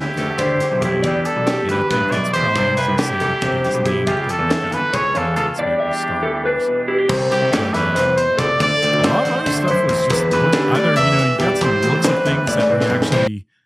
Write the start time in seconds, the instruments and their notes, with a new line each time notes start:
Already playing: clean electric guitar D3 C4 E4 E5, trumpet G4
0.17 picked electric bass D2, clean electric guitar A3 A4, snare, closed hi-hat
0.38 picked electric bass D3, clean electric guitar E4 C5, kick, closed hi-hat
0.60 clean electric guitar A2, snare, closed hi-hat
0.71 picked electric bass B1
0.81 clean electric guitar E4 G4, kick, closed hi-hat
1.02 picked electric bass E2, clean electric guitar E2 G3 D5, kick, closed hi-hat
1.07 clean electric guitar D4, trumpet G4
1.25 trumpet A4, closed hi-hat
1.36 picked electric bass B1
1.46 clean electric guitar G4, snare, closed hi-hat
1.68 picked electric bass D2, clean electric guitar E3, trumpet B4, closed hi-hat
1.90 picked electric bass G2, clean electric guitar B3 B4, trumpet B4, kick, closed hi-hat
2.02 clean electric guitar D4
2.12 picked electric bass B1, clean electric guitar B2 E5, trumpet D5, snare, closed hi-hat
2.33 picked electric bass E2, clean electric guitar G4, trumpet C5, closed hi-hat
2.56 picked electric bass C2, clean electric guitar C3 G3 D4 E4 C5, kick, closed hi-hat
2.77 trumpet B4, clean electric guitar E5, closed hi-hat
2.88 picked electric bass C2
2.98 clean electric guitar E4, trumpet G4, snare, closed hi-hat
3.20 picked electric bass C2, clean electric guitar E3 A4, snare, closed hi-hat
3.42 picked electric bass C3, clean electric guitar D4 C5, kick, closed hi-hat
3.64 clean electric guitar G2, snare, closed hi-hat
3.74 picked electric bass B1
3.85 clean electric guitar E4 G4, kick, closed hi-hat
4.07 picked electric bass C#2, clean electric guitar C#3 G3 C#4 F4 E5, trumpet G4, kick, closed hi-hat
4.29 trumpet A4, closed hi-hat
4.39 picked electric bass E2
4.50 clean electric guitar A4, snare, closed hi-hat
4.71 picked electric bass G1, clean electric guitar E3, trumpet B4, closed hi-hat
4.93 picked electric bass C#2, clean electric guitar C#4 C#5, trumpet C#5, kick, closed hi-hat
5.15 picked electric bass E2, clean electric guitar C#3 F5, trumpet A4, closed hi-hat
5.36 picked electric bass C#2, clean electric guitar F4, trumpet A4, closed hi-hat
5.58 clean electric guitar E2 G3 D4 D5, trumpet G4
5.80 clean electric guitar E5
6.03 clean electric guitar D4
6.23 clean electric guitar E3 A4
6.45 clean electric guitar D4 B4
6.68 clean electric guitar B2
6.88 clean electric guitar E4 G4
6.98 clean electric guitar G4
7.08 picked electric bass C2, clean electric guitar C3 C5, kick, crash
7.30 picked electric bass C2, clean electric guitar G3, trumpet G4, snare, closed hi-hat
7.40 picked electric bass C3, clean electric guitar A3
7.51 picked electric bass A2, clean electric guitar E3 A4, snare, closed hi-hat
7.73 picked electric bass E2, clean electric guitar A3 E5, trumpet B4, snare, closed hi-hat
7.94 picked electric bass C2, clean electric guitar A2 C5, snare, closed hi-hat
8.16 clean electric guitar B2, trumpet C5, closed hi-hat
8.37 picked electric bass C#2, clean electric guitar C3 A4, trumpet D5, kick, snare, closed hi-hat
8.60 picked electric bass D2, clean electric guitar D3, trumpet D5, kick, closed hi-hat
8.82 picked electric bass D2, clean electric guitar C4, closed hi-hat
8.93 picked electric bass D2
9.03 picked electric bass D2, clean electric guitar A3 D5, trumpet C5, snare, closed hi-hat
9.24 picked electric bass A1, clean electric guitar C4 F#5, snare, closed hi-hat
9.46 picked electric bass D3, clean electric guitar A3 E5, kick, snare, closed hi-hat
9.67 picked electric bass F#2, clean electric guitar E4 C5, closed hi-hat
9.89 picked electric bass A1, clean electric guitar C4, kick, closed hi-hat
10.10 picked electric bass E2, clean electric guitar E2 B4, kick, closed hi-hat
10.31 picked electric bass E2, clean electric guitar G3, trumpet B4, snare, closed hi-hat
10.43 picked electric bass E3
10.53 picked electric bass D3, clean electric guitar E3 G4, snare, closed hi-hat
10.75 picked electric bass A2, clean electric guitar G3 D5, trumpet D5, snare, closed hi-hat
10.96 picked electric bass E2, clean electric guitar E3 B4, trumpet E5, closed hi-hat
11.19 clean electric guitar D4, snare, closed hi-hat
11.39 picked electric bass B1, clean electric guitar G3 G4, trumpet D5, kick, snare, closed hi-hat
11.61 picked electric bass A1, clean electric guitar A2, trumpet C5, kick, closed hi-hat
11.83 picked electric bass A1, clean electric guitar G3, closed hi-hat
11.94 picked electric bass A1
12.04 picked electric bass A1, clean electric guitar E3 C5, snare, closed hi-hat
12.08 trumpet B4
12.25 picked electric bass E2, clean electric guitar G3 E5, closed hi-hat
12.47 picked electric bass A2, clean electric guitar E3 D5, kick, high tom
12.59 snare
12.70 picked electric bass C2, clean electric guitar C4 B4
12.80 snare
12.90 picked electric bass B1, clean electric guitar G3, floor tom
13.02 snare
13.12 picked electric bass C2, clean electric guitar C3 C5, overdriven electric guitar E3 G3 C4 E4, kick, closed hi-hat, crash